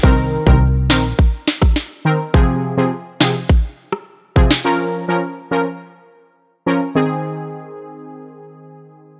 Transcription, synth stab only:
\new Staff \with { instrumentName = "Synth stab" } { \time 4/4 \key aes \major \tempo 4 = 104 <ees c' bes'>8. <ees c' bes'>16 r8 <ees c' bes'>16 r4. r16 <ees c' bes'>16 r16 | <c f c' aes'>8. <c f c' aes'>16 r8 <c f c' aes'>16 r4. r16 <c f c' aes'>16 r16 | <f des' bes'>8. <f des' bes'>16 r8 <f des' bes'>16 r4. r16 <f des' bes'>16 r16 | <ees c' aes'>1 | }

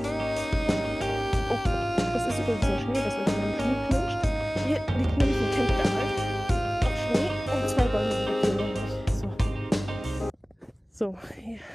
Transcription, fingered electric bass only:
\new Staff \with { instrumentName = "Fingered electric bass" } { \clef bass \time 4/4 \key aes \major \tempo 4 = 93 aes,,4 aes,,8 aes,,8 aes,,8 aes,,8 bes,,8 g,,8 | aes,,4 aes,,8 aes,,8 aes,,8 aes,,8 g,,8 g,,8 | aes,,4 aes,,8 aes,,8 aes,,8 aes,,8 g,,8 g,,8 | aes,,4 aes,,8 aes,,8 aes,,8 aes,,8 g,,8 c,8 | }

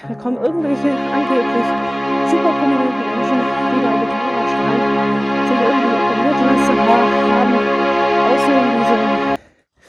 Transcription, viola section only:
\new Staff \with { instrumentName = "Viola section" } { \time 4/4 \key des \major \tempo 4 = 52 r8 des'4 des'4 des'4 des'8~ | des'8 des'4 des'4 des'4 des'8 | }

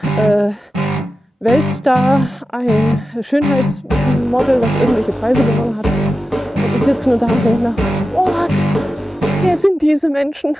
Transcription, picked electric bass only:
\new Staff \with { instrumentName = "Picked electric bass" } { \clef bass \time 4/4 \key c \dorian \tempo 4 = 124 r1 | r1 | g,,8 g,,8 g,,8 g,,8 g,,8 g,,8 g,,4 | g,,8 g,,8 g,,8 g,,8 g,,8 g,,8 f,8 g,,8 |
g,,8 g,,8 g,,8 g,,8 g,,8 g,,8 g,,4 | }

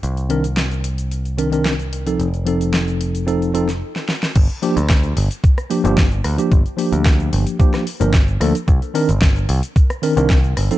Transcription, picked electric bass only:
\new Staff \with { instrumentName = "Picked electric bass" } { \clef bass \time 4/4 \key g \minor \tempo 4 = 111 c,1 | f,,2. r4 | g,,16 r8 d,8. g,,16 r4 g,,8. d,16 r16 | g,,16 r8 d,8. g,,16 r4 g,,8. d,16 r16 |
c,16 r8 g,,8. c,16 r4 c,8. g,,16 r16 | }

